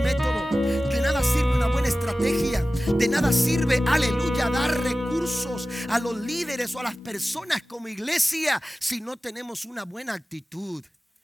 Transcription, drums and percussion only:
0.04 high conga medium
0.04 maracas soft
0.18 low conga medium
0.18 maracas soft
0.38 maracas soft
0.52 maracas medium
0.72 maracas soft
0.85 low conga medium
0.85 maracas soft
1.06 maracas soft
1.19 maracas medium
1.39 maracas soft
1.53 low conga medium
1.53 maracas soft
1.72 high conga medium
1.72 maracas soft
1.87 high conga soft
1.87 maracas medium
2.07 maracas medium
2.20 maracas soft
2.40 high conga medium
2.40 maracas soft
2.54 maracas medium
2.74 high conga medium
2.74 maracas soft
2.87 low conga medium
2.87 maracas soft
3.07 maracas soft
3.21 high conga medium

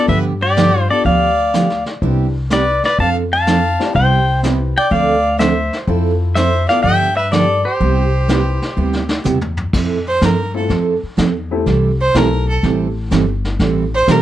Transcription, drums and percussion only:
0.08 brush sweep soft
0.08 kick soft
0.57 snare medium
0.57 hi-hat pedal medium
1.05 brush sweep medium
1.05 kick soft
1.54 snare medium
1.54 hi-hat pedal medium
1.70 snare soft
1.86 snare soft
2.02 brush sweep soft
2.02 kick soft
2.50 snare medium
2.50 hi-hat pedal medium
2.83 snare soft
2.99 brush sweep soft
2.99 kick soft
3.47 snare medium
3.47 hi-hat pedal medium
3.80 snare soft
3.95 brush sweep medium
3.95 kick soft
4.43 snare medium
4.43 hi-hat pedal medium
4.91 brush sweep soft
4.91 kick soft
5.40 snare medium
5.40 hi-hat pedal medium
5.73 snare soft
5.88 brush sweep medium
5.88 kick soft
6.36 snare medium
6.36 hi-hat pedal medium
6.69 snare soft
6.84 brush sweep medium
6.84 kick soft
7.32 snare medium
7.32 hi-hat pedal soft
7.81 brush sweep soft
7.81 kick soft
8.29 snare medium
8.29 hi-hat pedal medium
8.62 snare soft
8.93 snare soft
9.09 snare medium
9.25 hi-hat pedal medium
9.25 mid tom medium
9.41 floor tom medium
9.57 floor tom medium
9.73 brush sweep medium
9.73 kick medium
9.73 snare soft
9.73 crash medium
10.22 kick soft
10.22 snare medium
10.22 hi-hat pedal medium
10.70 brush sweep soft
10.70 kick soft
10.70 snare soft
11.18 kick soft
11.18 snare medium
11.18 hi-hat pedal soft
11.66 brush sweep medium
11.66 kick soft
11.66 snare soft
12.15 kick soft
12.15 snare medium
12.15 hi-hat pedal medium
12.63 brush sweep soft
12.63 kick soft
12.63 snare soft
13.11 kick soft
13.11 snare medium
13.11 hi-hat pedal medium
13.45 snare soft
13.59 brush sweep medium
13.59 kick soft
13.59 snare soft
14.08 kick soft
14.08 snare medium
14.08 hi-hat pedal medium

